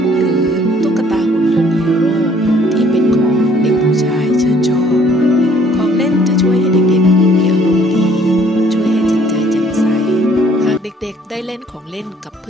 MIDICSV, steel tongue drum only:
0, 0, Header, 1, 2, 480
1, 0, Start_track
1, 0, Key_signature, 2, "minor"
1, 0, Tempo, 607903
1, 515, Time_signature, 6, 3, 24, 8
1, 8506, End_track
2, 0, Start_track
2, 0, Title_t, "Steel tongue drum"
2, 0, Program_c, 0, 114
2, 35, Note_on_c, 0, 66, 74
2, 272, Note_on_c, 0, 61, 66
2, 275, Note_off_c, 0, 66, 0
2, 514, Note_off_c, 0, 61, 0
2, 515, Note_on_c, 0, 57, 81
2, 635, Note_off_c, 0, 57, 0
2, 635, Note_on_c, 0, 64, 67
2, 755, Note_off_c, 0, 64, 0
2, 755, Note_on_c, 0, 57, 66
2, 874, Note_on_c, 0, 64, 67
2, 876, Note_off_c, 0, 57, 0
2, 995, Note_off_c, 0, 64, 0
2, 997, Note_on_c, 0, 57, 72
2, 1116, Note_on_c, 0, 64, 58
2, 1117, Note_off_c, 0, 57, 0
2, 1238, Note_on_c, 0, 52, 88
2, 1356, Note_off_c, 0, 64, 0
2, 1359, Note_on_c, 0, 61, 62
2, 1478, Note_off_c, 0, 61, 0
2, 1479, Note_on_c, 0, 64, 73
2, 1715, Note_on_c, 0, 61, 67
2, 1718, Note_off_c, 0, 64, 0
2, 1834, Note_off_c, 0, 52, 0
2, 1954, Note_on_c, 0, 57, 82
2, 1956, Note_off_c, 0, 61, 0
2, 1960, Note_on_c, 0, 62, 73
2, 2076, Note_off_c, 0, 57, 0
2, 2080, Note_on_c, 0, 66, 61
2, 2194, Note_on_c, 0, 59, 69
2, 2199, Note_off_c, 0, 66, 0
2, 2314, Note_on_c, 0, 66, 67
2, 2316, Note_off_c, 0, 59, 0
2, 2436, Note_off_c, 0, 66, 0
2, 2437, Note_on_c, 0, 59, 62
2, 2556, Note_off_c, 0, 62, 0
2, 2556, Note_on_c, 0, 66, 55
2, 2558, Note_off_c, 0, 59, 0
2, 2680, Note_on_c, 0, 57, 84
2, 2797, Note_off_c, 0, 66, 0
2, 2798, Note_on_c, 0, 62, 61
2, 2918, Note_off_c, 0, 62, 0
2, 2918, Note_on_c, 0, 66, 75
2, 3158, Note_on_c, 0, 62, 61
2, 3159, Note_off_c, 0, 66, 0
2, 3276, Note_off_c, 0, 57, 0
2, 3394, Note_on_c, 0, 59, 84
2, 3399, Note_off_c, 0, 62, 0
2, 3595, Note_off_c, 0, 59, 0
2, 3640, Note_on_c, 0, 66, 61
2, 3754, Note_on_c, 0, 59, 68
2, 3759, Note_off_c, 0, 66, 0
2, 3865, Note_off_c, 0, 59, 0
2, 3875, Note_on_c, 0, 59, 83
2, 3878, Note_on_c, 0, 66, 77
2, 4075, Note_off_c, 0, 59, 0
2, 4118, Note_off_c, 0, 66, 0
2, 4119, Note_on_c, 0, 59, 97
2, 4123, Note_on_c, 0, 62, 85
2, 4241, Note_off_c, 0, 62, 0
2, 4241, Note_on_c, 0, 64, 63
2, 4360, Note_off_c, 0, 64, 0
2, 4360, Note_on_c, 0, 62, 82
2, 4600, Note_off_c, 0, 62, 0
2, 4600, Note_on_c, 0, 64, 74
2, 4715, Note_off_c, 0, 59, 0
2, 4720, Note_off_c, 0, 64, 0
2, 4722, Note_on_c, 0, 62, 71
2, 4836, Note_on_c, 0, 61, 82
2, 4837, Note_on_c, 0, 54, 86
2, 4841, Note_off_c, 0, 62, 0
2, 5036, Note_off_c, 0, 54, 0
2, 5077, Note_off_c, 0, 61, 0
2, 5081, Note_on_c, 0, 66, 67
2, 5200, Note_off_c, 0, 66, 0
2, 5203, Note_on_c, 0, 61, 63
2, 5318, Note_on_c, 0, 54, 86
2, 5320, Note_on_c, 0, 66, 74
2, 5321, Note_off_c, 0, 61, 0
2, 5517, Note_off_c, 0, 54, 0
2, 5559, Note_off_c, 0, 66, 0
2, 5562, Note_on_c, 0, 62, 83
2, 5563, Note_on_c, 0, 54, 96
2, 5673, Note_on_c, 0, 64, 68
2, 5680, Note_off_c, 0, 62, 0
2, 5796, Note_off_c, 0, 64, 0
2, 5796, Note_on_c, 0, 62, 78
2, 6037, Note_off_c, 0, 62, 0
2, 6038, Note_on_c, 0, 64, 73
2, 6155, Note_on_c, 0, 62, 65
2, 6157, Note_off_c, 0, 54, 0
2, 6158, Note_off_c, 0, 64, 0
2, 6275, Note_on_c, 0, 57, 93
2, 6276, Note_off_c, 0, 62, 0
2, 6515, Note_on_c, 0, 64, 76
2, 6516, Note_off_c, 0, 57, 0
2, 6636, Note_off_c, 0, 64, 0
2, 6637, Note_on_c, 0, 57, 64
2, 6747, Note_off_c, 0, 57, 0
2, 6756, Note_on_c, 0, 64, 68
2, 6757, Note_on_c, 0, 57, 89
2, 6955, Note_off_c, 0, 57, 0
2, 6995, Note_on_c, 0, 57, 94
2, 6996, Note_off_c, 0, 64, 0
2, 6997, Note_on_c, 0, 61, 84
2, 7116, Note_off_c, 0, 61, 0
2, 7121, Note_on_c, 0, 64, 72
2, 7238, Note_off_c, 0, 64, 0
2, 7238, Note_on_c, 0, 62, 75
2, 7476, Note_off_c, 0, 62, 0
2, 7479, Note_on_c, 0, 64, 65
2, 7590, Note_off_c, 0, 57, 0
2, 7596, Note_off_c, 0, 64, 0
2, 7599, Note_on_c, 0, 61, 69
2, 7714, Note_on_c, 0, 62, 89
2, 7716, Note_off_c, 0, 61, 0
2, 7720, Note_on_c, 0, 57, 88
2, 7912, Note_off_c, 0, 62, 0
2, 7954, Note_on_c, 0, 66, 69
2, 7956, Note_off_c, 0, 57, 0
2, 8073, Note_off_c, 0, 66, 0
2, 8075, Note_on_c, 0, 59, 74
2, 8188, Note_on_c, 0, 66, 73
2, 8191, Note_on_c, 0, 62, 93
2, 8194, Note_off_c, 0, 59, 0
2, 8390, Note_off_c, 0, 62, 0
2, 8427, Note_on_c, 0, 62, 88
2, 8430, Note_off_c, 0, 66, 0
2, 8506, Note_off_c, 0, 62, 0
2, 8506, End_track
0, 0, End_of_file